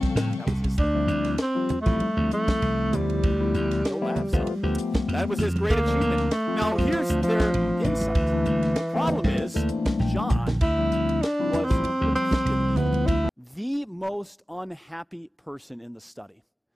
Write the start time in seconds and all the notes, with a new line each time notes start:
Already playing: C#3 F3 G3 C4 A4 F5 G5 C#6
0.02 muted slap bass stroke, kick, snare, ride
0.15 A2, snare, hi-hat pedal, ride
0.33 ride
0.47 C2, snare, hi-hat pedal, low conga
0.64 kick, ride
0.78 D2 D4, kick, ride
0.94 F3 G3 C4 E4
1.07 D2, hi-hat pedal, ride
1.25 snare, ride
1.38 C4, snare, ride
1.55 F3 G3 C4 F4
1.69 hi-hat pedal, ride, low conga
1.81 A3
1.86 A1 F3 G3 C4 E4, kick, snare, ride, high conga
2.00 muted slap bass stroke, ride, high conga
2.17 D2 F3 G3 C4 E4
2.31 A3, hi-hat pedal, ride
2.48 muted slap bass stroke, kick, snare, ride, high conga
2.62 C2, snare, ride
2.92 D2 F3 G3 A3 B3 E4, hi-hat pedal, ride, low conga
3.10 ride
3.23 D2, kick, ride
3.40 F3 A3 B3 E4
3.54 D2, hi-hat pedal, ride
3.71 snare, ride
3.85 snare, ride
4.01 F3 A3 B3 E4
4.16 hi-hat pedal, ride, low conga
4.33 D2 F3 A3 B3 F4, kick, high conga
4.47 ride, high conga
4.63 D2 F3 A3 B3 G4
4.78 hi-hat pedal, ride
4.94 muted slap bass stroke, kick, snare, ride, high conga
5.08 F2, ride
5.38 F2, hi-hat pedal, ride, low conga
5.56 ride, high conga
5.70 D2 A#3, kick, ride
5.86 F3 C4 D4 A4
6.00 D2, hi-hat pedal, ride
6.18 snare, ride
6.31 A3, snare, ride
6.47 F3 A3 C4 F4
6.62 hi-hat pedal, ride, low conga
6.72 F3
6.78 F2 F3 A3 C4 F4, kick, snare, ride, high conga
6.92 muted slap bass stroke, ride, high conga
7.10 D2 F3 A3 C4 D4
7.23 F3, hi-hat pedal, ride
7.40 muted slap bass stroke, kick, snare, ride, high conga
7.54 A1, ride
7.84 A1 E3, hi-hat pedal, ride, low conga
8.01 ride, high conga
8.15 D2, kick, ride
8.32 E3 A3 A#3 D4
8.45 D2, hi-hat pedal, ride, high conga
8.63 snare, ride
8.76 snare, ride
8.93 E3 A3 A#3 C4
9.07 hi-hat pedal, ride, low conga
9.24 G2 E3 A3 A#3 C4, kick, snare, high conga
9.38 muted slap bass stroke, ride, high conga
9.54 D2 E3 A3 A#3 D4
9.69 C5, hi-hat pedal, ride
9.85 muted slap bass stroke, kick, snare, ride, high conga
9.99 A#1 G5, snare, high conga
10.16 high conga
10.30 A#1, kick, hi-hat pedal, low conga
10.47 snare, low conga
10.61 D2 E4, kick, crash, ride
10.78 F3 G3 C4 E4
10.92 D2, hi-hat pedal, ride
11.09 ride
11.22 D4, snare, ride
11.39 F3 G3 C4 E4
11.53 hi-hat pedal, ride, low conga
11.64 C4
11.69 A1 F3 G3 C4 E4, kick, snare, ride, high conga
11.84 muted slap bass stroke, ride, high conga
12.00 D2 F3 G3 C4 G4
12.15 C4, hi-hat pedal, ride
12.31 muted slap bass stroke, kick, snare, ride, high conga
12.46 C2, snare, ride
12.76 D2 F3 A3 B3 E4, hi-hat pedal, ride, low conga
12.93 ride, high conga
13.06 D2 E4, kick, ride
13.24 F3 A3 B3 D4